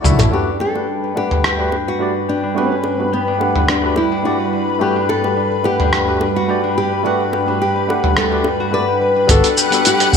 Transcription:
Already playing: nylon-string guitar F#4, harp F#4 A4
0.02 fretless electric bass C#2, tine electric piano A3 D4 E4 F#4 E5, harp C#4, mid tom, high tom, cabasa
0.19 fretless electric bass A1, harp A4, closed hi-hat, mid tom, high bongo, cabasa
0.30 analog synth pad G2 B4, tine electric piano A3 D4 F#4 G4, harp D4, nylon-string guitar G4
0.34 tine electric piano B4
0.60 harp G4, nylon-string guitar A4, high bongo
0.73 tine electric piano A3 D4 F#4 G4 B4, harp D4, high bongo
1.03 harp B4
1.14 tine electric piano A3 D4 G4 B4 F#5, harp D4, nylon-string guitar G4, high bongo
1.31 mid tom
1.44 harp G4, cross-stick
1.57 tine electric piano A3 D4 F#4 G4 B4, harp D4
1.72 high bongo
1.87 nylon-string guitar F#4, harp B4
1.99 tine electric piano A3 D4 F#4 G4 D5, harp D4
2.28 nylon-string guitar D4, harp G4
2.43 harp D4
2.54 tine electric piano A3 D4 F#4 G4 B4, nylon-string guitar C#4
2.71 harp B4
2.84 harp D4, high bongo
2.98 tine electric piano A3 D4 F#4 G4 B4
3.03 nylon-string guitar B3
3.13 nylon-string guitar B3, harp G4
3.28 harp D4
3.38 tine electric piano A3 D4 G4 B4 F#5, high bongo
3.56 harp B4, mid tom
3.68 harp D4, nylon-string guitar D4, cross-stick
3.82 tine electric piano A3 D4 F#4 G4 B4
3.96 nylon-string guitar E4, harp G4, high bongo
4.12 harp D4
4.23 tine electric piano A3 D4 F#4 G4 D5, nylon-string guitar F#4
4.40 harp B4
4.53 harp D4
4.79 tine electric piano A3 D4 F#4 G4 B4, harp G4, nylon-string guitar G4
4.96 harp D4
5.09 nylon-string guitar A4, high bongo
5.22 tine electric piano A3 D4 F#4 G4 B4, harp B4, high bongo
5.37 harp D4
5.63 tine electric piano A3 D4 G4 B4 F#5, harp G4, nylon-string guitar G4, high bongo
5.80 harp D4, mid tom
5.93 cross-stick
6.06 tine electric piano A3 D4 F#4 G4 B4, harp B4
6.21 harp D4, high bongo
6.36 nylon-string guitar F#4
6.47 tine electric piano A3 D4 F#4 G4 D5, harp G4
6.64 harp D4
6.78 nylon-string guitar G4
6.92 harp B4
7.03 tine electric piano A3 D4 F#4 G4 B4, harp D4, nylon-string guitar F#4
7.33 harp G4, high bongo
7.46 tine electric piano A3 D4 F#4 G4 B4, harp D4
7.62 nylon-string guitar G4
7.76 harp B4
7.87 tine electric piano A3 D4 G4 B4 F#5, harp D4, high bongo
8.04 mid tom
8.17 harp G4, nylon-string guitar A4, cross-stick
8.30 tine electric piano A3 D4 F#4 G4 B4, harp D4
8.44 harp D4, high bongo
8.60 harp F#4
8.71 tine electric piano A3 D4 F#4 G4 D5, harp B4, nylon-string guitar B4
8.88 harp G4
9.01 harp B4
9.16 harp D4
9.27 fretless electric bass G1, tine electric piano G3 B3 D4 F#4 A4, analog synth pad G3 B4 F#5, harp D4, nylon-string guitar A4, kick, closed hi-hat, cabasa
9.44 closed hi-hat, cabasa
9.57 harp G4, cabasa
9.70 tine electric piano G3 B3 D4 F#4 A4, harp D4, closed hi-hat, cabasa
9.85 nylon-string guitar G4, closed hi-hat, cabasa
10.00 harp B4, closed hi-hat, cabasa
10.11 tine electric piano G3 B3 D4, kick

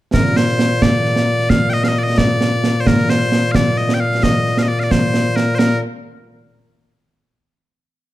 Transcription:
0.14 bagpipes A#2 A#4, concert bass drum, snare
0.25 snare
0.36 bagpipes C5, snare
0.48 snare
0.59 snare
0.82 bagpipes D5, concert bass drum, snare
1.05 snare
1.16 snare
1.39 snare
1.50 bagpipes F5, concert bass drum, snare
1.70 bagpipes D#5 G5, snare
1.84 bagpipes F5, snare
1.88 bagpipes D#5
1.99 bagpipes D5
2.04 bagpipes D#5, snare
2.18 bagpipes D5, concert bass drum, snare
2.41 snare
2.64 snare
2.80 bagpipes C5
2.87 bagpipes A#4, concert bass drum, snare
2.98 snare
3.09 bagpipes C5, snare
3.21 snare
3.32 snare
3.52 bagpipes D5 F5, concert bass drum, snare
3.77 bagpipes D#5, snare
3.89 snare
3.94 bagpipes G5
4.00 bagpipes F5
4.12 snare
4.23 bagpipes D#5, concert bass drum, snare
4.46 snare
4.57 bagpipes F5, snare
4.62 bagpipes D#5
4.68 bagpipes D5
4.80 bagpipes D5 F5, snare
4.91 bagpipes C5, concert bass drum, snare
5.14 snare
5.36 bagpipes A#4, snare
5.55 bagpipes A#4 C5
5.59 snare

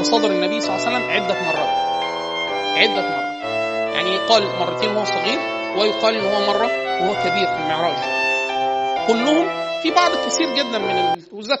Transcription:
Already playing: lute D3 B3 D4 F4, bassoon D3, violin B4
0.16 violin D5
0.63 bassoon B2, lute B2, violin E5
1.09 violin F5
1.33 violin A5
1.53 lute C4 G4, violin G5
1.57 bassoon E2, lute E2
2.02 violin C6
2.45 lute B3 D4 G4
2.50 bassoon G2, lute G2, violin G5
2.95 violin F5
3.42 lute A2, bassoon A2, violin E5
3.89 violin D5
4.34 lute B2, bassoon B2, violin C5
4.80 violin B4
5.03 violin G4
5.23 lute A3 C4 F#4, violin A4
5.27 lute A2, bassoon A2
5.72 violin C5
6.18 lute C3, bassoon C3, violin D5
6.63 violin E5
6.86 violin F#5
7.07 lute D4 G4, violin F5
7.11 bassoon B2, lute B2
7.56 violin G5
7.99 lute C4 E4 G4, violin A5
8.03 bassoon C3, lute C3
8.49 violin G5
8.96 lute E3, bassoon E3, violin F5
9.19 violin D5
9.42 violin E5
9.85 lute C4 F4 A4, violin D5
9.90 lute F2, bassoon F2
10.34 violin C5
10.78 lute D4 F4 A4, violin G5
10.82 lute B2, bassoon B2

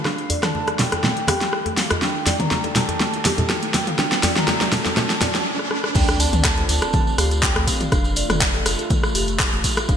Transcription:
Already playing: analog synth pad F5, riser
0.05 analog synth pad D#3 A4, kalimba D4, flute F5, cross-stick, snare, high conga
0.18 closed hi-hat
0.30 kalimba D5, open hi-hat, djembe bass
0.43 flute A5, cross-stick, snare, closed hi-hat, mid tom
0.54 kalimba A3, djembe tone
0.67 kalimba A4, cross-stick, closed hi-hat, djembe slap
0.79 flute G5, snare, open hi-hat, djembe slap, high conga, low conga
0.92 kalimba A4, cross-stick, closed hi-hat, djembe tone
1.03 kalimba A3, snare, high conga, low conga
1.17 closed hi-hat
1.27 kalimba G4, cross-stick, open hi-hat, djembe slap, djembe tone, high conga
1.41 snare, closed hi-hat
1.53 kalimba A4, cross-stick
1.66 kalimba A3, closed hi-hat, djembe tone
1.77 flute F5, snare, open hi-hat
1.90 kalimba F4, flute D#5, cross-stick, closed hi-hat, djembe bass
2.01 analog synth pad D#3 G5, kalimba D4, flute G5, snare, high conga
2.26 kalimba D5, snare, open hi-hat, djembe bass
2.40 flute A#5, closed hi-hat, mid tom, high conga
2.51 kalimba A3, snare, djembe tone
2.64 kalimba A4, closed hi-hat, djembe slap
2.75 flute A5, snare, open hi-hat, djembe slap, high conga, low conga
2.89 kalimba A4, closed hi-hat, djembe tone
3.00 kalimba A3, snare, djembe tone
3.14 closed hi-hat
3.25 kalimba G4, snare, open hi-hat, djembe slap, high conga, djembe tone
3.38 closed hi-hat, low conga, djembe bass
3.49 kalimba A4, snare
3.63 kalimba A3, closed hi-hat
3.74 flute G5, snare, open hi-hat, djembe tone, high conga
3.87 kalimba F4, flute F5, closed hi-hat, mid tom
3.98 analog synth pad A3, kalimba D4, flute G5, snare, high conga
4.12 snare, closed hi-hat
4.23 kalimba D5, snare, open hi-hat, djembe bass
4.36 flute A#5, snare, closed hi-hat, mid tom
4.48 kalimba A3, snare, djembe tone
4.61 kalimba A4, snare, closed hi-hat, djembe slap
4.72 flute A5, snare, open hi-hat, djembe slap, high conga, low conga
4.85 kalimba A4, snare, closed hi-hat, djembe tone
4.97 kalimba A3, snare, high conga, low conga
5.10 snare, closed hi-hat
5.21 kalimba D5, snare, open hi-hat, djembe slap, djembe tone, high conga, low conga
5.35 snare, closed hi-hat
5.59 cross-stick
5.71 cross-stick
5.84 cross-stick
5.95 analog synth bass D2, analog synth pad C4 F4 D5, kalimba D4, flute G5, kick, closed hi-hat, tambourine, crash, sub drop
6.09 cross-stick, closed hi-hat, tambourine
6.20 kalimba D5, flute A5, open hi-hat, tambourine
6.33 analog synth bass D2, closed hi-hat, mid tom, tambourine
6.44 kalimba A3, kick, cross-stick, clap, closed hi-hat, tambourine
6.58 kalimba A4, closed hi-hat
6.69 analog synth bass D2, flute A5, open hi-hat, tambourine
6.82 kalimba A4, cross-stick, closed hi-hat, tambourine
6.93 kalimba A3, kick, closed hi-hat, mid tom, tambourine
7.07 tambourine
7.18 analog synth bass D2, kalimba G4, flute F5, cross-stick, open hi-hat, tambourine
7.31 closed hi-hat, tambourine
7.43 flute G5, kick, clap, closed hi-hat, tambourine
7.56 analog synth bass D2, kalimba A3, cross-stick, closed hi-hat
7.67 flute F5, kick, open hi-hat, tambourine
7.80 kalimba F4, closed hi-hat, mid tom, tambourine
7.92 analog synth bass F1, analog synth pad A3 F4, kalimba D4, kick, cross-stick, closed hi-hat, tambourine
8.04 closed hi-hat, tambourine
8.16 kalimba D5, open hi-hat, tambourine
8.30 analog synth bass F1, cross-stick, closed hi-hat, mid tom, tambourine
8.41 kalimba A3, kick, clap, closed hi-hat, tambourine
8.54 kalimba A4, closed hi-hat
8.66 analog synth bass F1, cross-stick, open hi-hat, tambourine
8.79 kalimba A4, closed hi-hat, tambourine
8.90 kalimba A3, kick, closed hi-hat, mid tom, tambourine
9.03 cross-stick, tambourine
9.15 analog synth bass F1, kalimba G4, open hi-hat, tambourine
9.28 closed hi-hat, tambourine
9.40 kick, cross-stick, clap, closed hi-hat, tambourine
9.53 analog synth bass F1, kalimba A3, closed hi-hat
9.64 kick, open hi-hat, tambourine
9.77 kalimba F4, cross-stick, closed hi-hat, tambourine
9.89 analog synth bass D#1, analog synth pad D#3 G3, kalimba D4, flute F5, kick, closed hi-hat, tambourine

